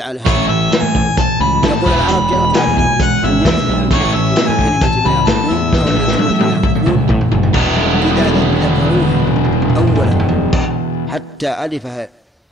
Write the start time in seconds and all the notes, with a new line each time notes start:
0.25 A1 A2 E3 A3 C#5, kick, closed hi-hat
0.37 A1
0.48 A1 A2 E3 E5
0.71 A2 E3, snare, closed hi-hat
0.81 A2 G#5
0.95 A2 E3, kick
1.17 A2 E3 A5, kick, closed hi-hat
1.40 C#2 A2 E3 B5
1.63 A2 E3 A5, kick, snare, closed hi-hat
1.76 snare
1.86 E1 E2 B2 E3 G#3 B3 B5, kick
2.09 E2 B2 E3 G#3, closed hi-hat
2.21 E1
2.32 E1 E2 B2 E3 G#3
2.54 E2 B2 E3 G#3 G#5, snare, closed hi-hat
2.68 E2
2.77 E2 B2 E3 G#3 G#5, kick
3.00 E2 B2 E3 G#3 F#5, kick, closed hi-hat
3.23 G#1 E2 B2 E3 G#3 E5
3.45 E2 B2 E3 G#3 E5, kick, snare, closed hi-hat
3.58 snare
3.69 B1 E2 B2 E3 G#3
3.91 A1 A2 E3 A3 C#5, kick, closed hi-hat
4.04 A1
4.14 A1 A2 E3 E5
4.36 A2 E3, snare, closed hi-hat
4.47 A2 G#5
4.59 A2 E3, kick
4.81 A2 E3 A5, kick, closed hi-hat
5.05 C#2 A2 E3 B5
5.27 A2 E3 A5, kick, snare, closed hi-hat
5.50 E2 A2 E3 E5
5.73 A2 E3, kick, snare
5.85 A1, snare
5.96 A1 A2 E3
6.08 snare
6.19 A2 E3, high tom
6.30 A2
6.41 A2 E3, high tom
6.52 mid tom
6.63 A2 E3, kick
6.75 mid tom
6.86 C#2 A2 E3, mid tom
7.08 A2 E3, kick, mid tom
7.21 floor tom
7.32 F#1 A2 E3, floor tom
7.43 floor tom
7.53 E1 E2 B2 E3 G#3 B3 E4, kick, crash
7.58 E3
7.76 high tom
7.86 high tom
7.94 high tom
8.02 high tom
8.11 high tom
8.19 high tom
8.27 high tom
8.35 high tom
8.43 mid tom
8.53 mid tom
8.60 mid tom
8.69 mid tom
8.78 mid tom
8.86 mid tom
8.94 mid tom
9.03 mid tom
9.11 mid tom
9.20 mid tom
9.27 mid tom
9.36 mid tom
9.45 mid tom
9.53 mid tom
9.62 mid tom
9.70 mid tom
9.79 floor tom
9.87 floor tom
9.96 floor tom
10.04 floor tom
10.11 floor tom
10.20 floor tom
10.29 floor tom
10.53 kick, crash